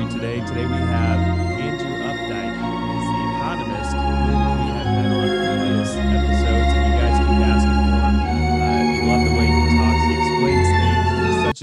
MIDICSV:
0, 0, Header, 1, 6, 480
1, 0, Start_track
1, 0, Key_signature, -5, "minor"
1, 0, Tempo, 738007
1, 996, Time_signature, 6, 3, 24, 8
1, 4342, Tempo, 790514
1, 5302, Tempo, 752823
1, 7380, End_track
2, 0, Start_track
2, 0, Title_t, "Violin section"
2, 0, Program_c, 0, 48
2, 21, Note_on_c, 0, 89, 76
2, 142, Note_on_c, 0, 90, 65
2, 143, Note_off_c, 0, 89, 0
2, 264, Note_on_c, 0, 93, 76
2, 269, Note_off_c, 0, 90, 0
2, 634, Note_on_c, 0, 96, 67
2, 635, Note_off_c, 0, 93, 0
2, 748, Note_on_c, 0, 94, 75
2, 756, Note_off_c, 0, 96, 0
2, 872, Note_off_c, 0, 94, 0
2, 876, Note_on_c, 0, 96, 75
2, 985, Note_on_c, 0, 94, 97
2, 993, Note_off_c, 0, 96, 0
2, 1707, Note_off_c, 0, 94, 0
2, 1711, Note_on_c, 0, 85, 73
2, 2186, Note_on_c, 0, 87, 83
2, 2193, Note_off_c, 0, 85, 0
2, 2427, Note_off_c, 0, 87, 0
2, 2429, Note_on_c, 0, 89, 81
2, 2782, Note_off_c, 0, 89, 0
2, 2801, Note_on_c, 0, 87, 84
2, 2903, Note_on_c, 0, 89, 83
2, 2916, Note_off_c, 0, 87, 0
2, 3027, Note_off_c, 0, 89, 0
2, 3044, Note_on_c, 0, 90, 88
2, 3151, Note_on_c, 0, 92, 104
2, 3157, Note_off_c, 0, 90, 0
2, 3859, Note_on_c, 0, 94, 112
2, 3865, Note_off_c, 0, 92, 0
2, 4551, Note_off_c, 0, 94, 0
2, 4564, Note_on_c, 0, 89, 103
2, 5298, Note_off_c, 0, 89, 0
2, 5298, Note_on_c, 0, 97, 127
2, 6709, Note_off_c, 0, 97, 0
2, 6730, Note_on_c, 0, 96, 102
2, 6852, Note_off_c, 0, 96, 0
2, 6858, Note_on_c, 0, 93, 111
2, 6966, Note_on_c, 0, 90, 96
2, 6976, Note_off_c, 0, 93, 0
2, 7091, Note_off_c, 0, 90, 0
2, 7098, Note_on_c, 0, 89, 103
2, 7214, Note_on_c, 0, 87, 120
2, 7218, Note_off_c, 0, 89, 0
2, 7336, Note_off_c, 0, 87, 0
2, 7343, Note_on_c, 0, 85, 104
2, 7380, Note_off_c, 0, 85, 0
2, 7380, End_track
3, 0, Start_track
3, 0, Title_t, "Violin section"
3, 0, Program_c, 1, 48
3, 0, Note_on_c, 1, 73, 60
3, 244, Note_off_c, 1, 73, 0
3, 271, Note_on_c, 1, 77, 59
3, 979, Note_off_c, 1, 77, 0
3, 987, Note_on_c, 1, 77, 64
3, 1694, Note_off_c, 1, 77, 0
3, 1700, Note_on_c, 1, 82, 72
3, 2425, Note_off_c, 1, 82, 0
3, 2431, Note_on_c, 1, 80, 76
3, 3145, Note_on_c, 1, 78, 70
3, 3150, Note_off_c, 1, 80, 0
3, 3386, Note_off_c, 1, 78, 0
3, 3397, Note_on_c, 1, 77, 67
3, 3626, Note_off_c, 1, 77, 0
3, 3650, Note_on_c, 1, 75, 72
3, 3875, Note_on_c, 1, 77, 89
3, 3876, Note_off_c, 1, 75, 0
3, 4572, Note_off_c, 1, 77, 0
3, 4574, Note_on_c, 1, 80, 78
3, 5288, Note_off_c, 1, 80, 0
3, 5305, Note_on_c, 1, 78, 85
3, 5548, Note_off_c, 1, 78, 0
3, 5569, Note_on_c, 1, 80, 81
3, 5790, Note_on_c, 1, 78, 78
3, 5791, Note_off_c, 1, 80, 0
3, 6020, Note_off_c, 1, 78, 0
3, 6022, Note_on_c, 1, 82, 91
3, 6733, Note_on_c, 1, 81, 95
3, 6735, Note_off_c, 1, 82, 0
3, 7380, Note_off_c, 1, 81, 0
3, 7380, End_track
4, 0, Start_track
4, 0, Title_t, "Viola section"
4, 0, Program_c, 2, 48
4, 0, Note_on_c, 2, 61, 53
4, 0, Note_on_c, 2, 65, 55
4, 236, Note_off_c, 2, 61, 0
4, 265, Note_on_c, 2, 63, 68
4, 967, Note_off_c, 2, 63, 0
4, 988, Note_on_c, 2, 61, 62
4, 2397, Note_off_c, 2, 65, 0
4, 2432, Note_on_c, 2, 65, 62
4, 3120, Note_off_c, 2, 61, 0
4, 3124, Note_off_c, 2, 65, 0
4, 3151, Note_on_c, 2, 60, 79
4, 3154, Note_on_c, 2, 66, 87
4, 3839, Note_off_c, 2, 60, 0
4, 3840, Note_off_c, 2, 66, 0
4, 3857, Note_on_c, 2, 61, 78
4, 3862, Note_on_c, 2, 65, 75
4, 5272, Note_off_c, 2, 61, 0
4, 5274, Note_off_c, 2, 65, 0
4, 5296, Note_on_c, 2, 66, 84
4, 5297, Note_on_c, 2, 58, 83
4, 6709, Note_off_c, 2, 58, 0
4, 6738, Note_on_c, 2, 57, 87
4, 7380, Note_off_c, 2, 57, 0
4, 7380, Note_off_c, 2, 66, 0
4, 7380, End_track
5, 0, Start_track
5, 0, Title_t, "Cello section"
5, 0, Program_c, 3, 48
5, 0, Note_on_c, 3, 46, 53
5, 245, Note_off_c, 3, 46, 0
5, 265, Note_on_c, 3, 41, 61
5, 993, Note_off_c, 3, 41, 0
5, 996, Note_on_c, 3, 46, 57
5, 2426, Note_on_c, 3, 49, 65
5, 2431, Note_off_c, 3, 46, 0
5, 3147, Note_on_c, 3, 44, 68
5, 3148, Note_off_c, 3, 49, 0
5, 3863, Note_off_c, 3, 44, 0
5, 3866, Note_on_c, 3, 37, 74
5, 5276, Note_off_c, 3, 37, 0
5, 5303, Note_on_c, 3, 39, 84
5, 6712, Note_off_c, 3, 39, 0
5, 6735, Note_on_c, 3, 41, 79
5, 7380, Note_off_c, 3, 41, 0
5, 7380, End_track
6, 0, Start_track
6, 0, Title_t, "Double bass section"
6, 0, Program_c, 4, 48
6, 0, Note_on_c, 4, 34, 54
6, 244, Note_off_c, 4, 34, 0
6, 270, Note_on_c, 4, 29, 50
6, 994, Note_on_c, 4, 34, 54
6, 996, Note_off_c, 4, 29, 0
6, 2421, Note_on_c, 4, 37, 65
6, 2430, Note_off_c, 4, 34, 0
6, 3143, Note_on_c, 4, 32, 63
6, 3145, Note_off_c, 4, 37, 0
6, 3857, Note_on_c, 4, 37, 75
6, 3861, Note_off_c, 4, 32, 0
6, 5272, Note_off_c, 4, 37, 0
6, 5295, Note_on_c, 4, 39, 85
6, 6707, Note_off_c, 4, 39, 0
6, 6737, Note_on_c, 4, 29, 86
6, 7380, Note_off_c, 4, 29, 0
6, 7380, End_track
0, 0, End_of_file